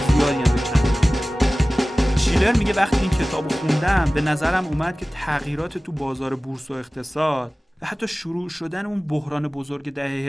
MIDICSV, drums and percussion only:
0, 0, Header, 1, 2, 480
1, 0, Start_track
1, 0, Tempo, 379747
1, 1301, Time_signature, 4, 2, 24, 8
1, 12562, End_track
2, 0, Start_track
2, 0, Title_t, "Drums"
2, 112, Note_on_c, 9, 46, 77
2, 113, Note_on_c, 9, 36, 83
2, 237, Note_on_c, 9, 38, 53
2, 238, Note_off_c, 9, 46, 0
2, 240, Note_off_c, 9, 36, 0
2, 342, Note_on_c, 9, 42, 79
2, 364, Note_off_c, 9, 38, 0
2, 468, Note_off_c, 9, 42, 0
2, 570, Note_on_c, 9, 42, 71
2, 582, Note_on_c, 9, 36, 93
2, 696, Note_off_c, 9, 42, 0
2, 708, Note_off_c, 9, 36, 0
2, 709, Note_on_c, 9, 38, 34
2, 824, Note_on_c, 9, 42, 55
2, 836, Note_off_c, 9, 38, 0
2, 946, Note_on_c, 9, 36, 85
2, 951, Note_off_c, 9, 42, 0
2, 954, Note_on_c, 9, 42, 76
2, 1057, Note_on_c, 9, 38, 35
2, 1073, Note_off_c, 9, 36, 0
2, 1080, Note_off_c, 9, 42, 0
2, 1184, Note_off_c, 9, 38, 0
2, 1190, Note_on_c, 9, 42, 53
2, 1297, Note_off_c, 9, 42, 0
2, 1297, Note_on_c, 9, 42, 89
2, 1301, Note_on_c, 9, 36, 95
2, 1423, Note_off_c, 9, 42, 0
2, 1425, Note_on_c, 9, 38, 39
2, 1427, Note_off_c, 9, 36, 0
2, 1545, Note_on_c, 9, 42, 69
2, 1552, Note_off_c, 9, 38, 0
2, 1672, Note_off_c, 9, 42, 0
2, 1769, Note_on_c, 9, 42, 72
2, 1787, Note_on_c, 9, 38, 98
2, 1895, Note_off_c, 9, 42, 0
2, 1899, Note_off_c, 9, 38, 0
2, 1899, Note_on_c, 9, 38, 51
2, 2016, Note_on_c, 9, 42, 71
2, 2020, Note_on_c, 9, 36, 94
2, 2025, Note_off_c, 9, 38, 0
2, 2143, Note_off_c, 9, 42, 0
2, 2145, Note_on_c, 9, 38, 37
2, 2146, Note_off_c, 9, 36, 0
2, 2255, Note_off_c, 9, 38, 0
2, 2255, Note_on_c, 9, 38, 99
2, 2262, Note_on_c, 9, 42, 67
2, 2382, Note_off_c, 9, 38, 0
2, 2388, Note_off_c, 9, 42, 0
2, 2503, Note_on_c, 9, 42, 77
2, 2507, Note_on_c, 9, 38, 98
2, 2623, Note_off_c, 9, 38, 0
2, 2623, Note_on_c, 9, 38, 39
2, 2629, Note_off_c, 9, 42, 0
2, 2738, Note_on_c, 9, 36, 83
2, 2745, Note_on_c, 9, 46, 64
2, 2750, Note_off_c, 9, 38, 0
2, 2862, Note_on_c, 9, 38, 49
2, 2864, Note_off_c, 9, 36, 0
2, 2871, Note_off_c, 9, 46, 0
2, 2978, Note_off_c, 9, 38, 0
2, 2978, Note_on_c, 9, 38, 99
2, 2986, Note_on_c, 9, 42, 76
2, 3099, Note_off_c, 9, 38, 0
2, 3099, Note_on_c, 9, 38, 36
2, 3112, Note_off_c, 9, 42, 0
2, 3216, Note_on_c, 9, 42, 88
2, 3221, Note_on_c, 9, 36, 99
2, 3226, Note_off_c, 9, 38, 0
2, 3342, Note_off_c, 9, 42, 0
2, 3343, Note_on_c, 9, 38, 41
2, 3347, Note_off_c, 9, 36, 0
2, 3457, Note_on_c, 9, 42, 69
2, 3470, Note_off_c, 9, 38, 0
2, 3584, Note_off_c, 9, 42, 0
2, 3695, Note_on_c, 9, 42, 81
2, 3697, Note_on_c, 9, 38, 109
2, 3818, Note_off_c, 9, 38, 0
2, 3818, Note_on_c, 9, 38, 41
2, 3821, Note_off_c, 9, 42, 0
2, 3939, Note_on_c, 9, 36, 93
2, 3945, Note_off_c, 9, 38, 0
2, 3945, Note_on_c, 9, 46, 68
2, 4062, Note_on_c, 9, 38, 52
2, 4066, Note_off_c, 9, 36, 0
2, 4071, Note_off_c, 9, 46, 0
2, 4178, Note_on_c, 9, 42, 77
2, 4188, Note_off_c, 9, 38, 0
2, 4304, Note_off_c, 9, 42, 0
2, 4419, Note_on_c, 9, 42, 72
2, 4430, Note_on_c, 9, 38, 50
2, 4545, Note_off_c, 9, 42, 0
2, 4556, Note_off_c, 9, 38, 0
2, 4659, Note_on_c, 9, 42, 73
2, 4666, Note_on_c, 9, 38, 102
2, 4786, Note_off_c, 9, 42, 0
2, 4793, Note_off_c, 9, 38, 0
2, 4902, Note_on_c, 9, 42, 66
2, 5019, Note_on_c, 9, 36, 96
2, 5028, Note_off_c, 9, 42, 0
2, 5131, Note_on_c, 9, 42, 74
2, 5143, Note_off_c, 9, 36, 0
2, 5143, Note_on_c, 9, 36, 92
2, 5257, Note_off_c, 9, 42, 0
2, 5261, Note_on_c, 9, 38, 45
2, 5270, Note_off_c, 9, 36, 0
2, 5382, Note_on_c, 9, 42, 68
2, 5387, Note_off_c, 9, 38, 0
2, 5508, Note_off_c, 9, 42, 0
2, 5615, Note_on_c, 9, 38, 111
2, 5616, Note_on_c, 9, 42, 86
2, 5742, Note_off_c, 9, 38, 0
2, 5742, Note_off_c, 9, 42, 0
2, 5744, Note_on_c, 9, 38, 57
2, 5859, Note_on_c, 9, 42, 70
2, 5870, Note_off_c, 9, 38, 0
2, 5972, Note_on_c, 9, 36, 94
2, 5986, Note_off_c, 9, 42, 0
2, 6099, Note_off_c, 9, 36, 0
2, 6103, Note_on_c, 9, 42, 73
2, 6229, Note_off_c, 9, 42, 0
2, 6337, Note_on_c, 9, 42, 61
2, 6341, Note_on_c, 9, 38, 34
2, 6463, Note_off_c, 9, 42, 0
2, 6467, Note_off_c, 9, 38, 0
2, 6583, Note_on_c, 9, 42, 77
2, 6704, Note_on_c, 9, 38, 39
2, 6709, Note_off_c, 9, 42, 0
2, 6813, Note_on_c, 9, 42, 65
2, 6830, Note_off_c, 9, 38, 0
2, 6838, Note_on_c, 9, 38, 113
2, 6939, Note_off_c, 9, 42, 0
2, 6965, Note_off_c, 9, 38, 0
2, 7059, Note_on_c, 9, 42, 76
2, 7072, Note_on_c, 9, 36, 91
2, 7186, Note_off_c, 9, 42, 0
2, 7186, Note_on_c, 9, 38, 42
2, 7198, Note_off_c, 9, 36, 0
2, 7295, Note_on_c, 9, 42, 57
2, 7312, Note_off_c, 9, 38, 0
2, 7421, Note_off_c, 9, 42, 0
2, 7541, Note_on_c, 9, 42, 78
2, 7545, Note_on_c, 9, 38, 111
2, 7667, Note_off_c, 9, 42, 0
2, 7671, Note_off_c, 9, 38, 0
2, 7678, Note_on_c, 9, 38, 43
2, 7781, Note_on_c, 9, 36, 87
2, 7784, Note_on_c, 9, 46, 73
2, 7805, Note_off_c, 9, 38, 0
2, 7908, Note_off_c, 9, 36, 0
2, 7908, Note_on_c, 9, 38, 53
2, 7910, Note_off_c, 9, 46, 0
2, 8022, Note_on_c, 9, 42, 83
2, 8034, Note_off_c, 9, 38, 0
2, 8149, Note_off_c, 9, 42, 0
2, 8262, Note_on_c, 9, 38, 51
2, 8271, Note_on_c, 9, 42, 66
2, 8388, Note_off_c, 9, 38, 0
2, 8397, Note_off_c, 9, 42, 0
2, 8499, Note_on_c, 9, 38, 103
2, 8504, Note_on_c, 9, 42, 71
2, 8625, Note_off_c, 9, 38, 0
2, 8631, Note_off_c, 9, 42, 0
2, 8739, Note_on_c, 9, 42, 72
2, 8748, Note_on_c, 9, 38, 93
2, 8861, Note_off_c, 9, 42, 0
2, 8861, Note_on_c, 9, 42, 77
2, 8864, Note_off_c, 9, 38, 0
2, 8864, Note_on_c, 9, 38, 91
2, 8982, Note_off_c, 9, 38, 0
2, 8982, Note_off_c, 9, 42, 0
2, 8982, Note_on_c, 9, 38, 88
2, 8982, Note_on_c, 9, 42, 68
2, 9100, Note_off_c, 9, 38, 0
2, 9100, Note_on_c, 9, 38, 41
2, 9109, Note_off_c, 9, 42, 0
2, 9227, Note_off_c, 9, 38, 0
2, 9229, Note_on_c, 9, 42, 62
2, 9356, Note_off_c, 9, 42, 0
2, 9462, Note_on_c, 9, 42, 79
2, 9463, Note_on_c, 9, 38, 106
2, 9588, Note_off_c, 9, 42, 0
2, 9590, Note_off_c, 9, 38, 0
2, 9591, Note_on_c, 9, 38, 47
2, 9700, Note_on_c, 9, 42, 62
2, 9718, Note_off_c, 9, 38, 0
2, 9823, Note_on_c, 9, 36, 89
2, 9826, Note_off_c, 9, 42, 0
2, 9926, Note_on_c, 9, 42, 67
2, 9941, Note_on_c, 9, 38, 88
2, 9949, Note_off_c, 9, 36, 0
2, 10051, Note_off_c, 9, 42, 0
2, 10051, Note_on_c, 9, 42, 68
2, 10065, Note_off_c, 9, 38, 0
2, 10065, Note_on_c, 9, 38, 97
2, 10178, Note_off_c, 9, 42, 0
2, 10184, Note_off_c, 9, 38, 0
2, 10184, Note_on_c, 9, 38, 34
2, 10188, Note_on_c, 9, 42, 59
2, 10310, Note_off_c, 9, 38, 0
2, 10314, Note_off_c, 9, 42, 0
2, 10412, Note_on_c, 9, 36, 93
2, 10420, Note_on_c, 9, 42, 74
2, 10538, Note_off_c, 9, 36, 0
2, 10545, Note_on_c, 9, 38, 35
2, 10546, Note_off_c, 9, 42, 0
2, 10657, Note_on_c, 9, 42, 59
2, 10672, Note_off_c, 9, 38, 0
2, 10784, Note_off_c, 9, 42, 0
2, 12562, End_track
0, 0, End_of_file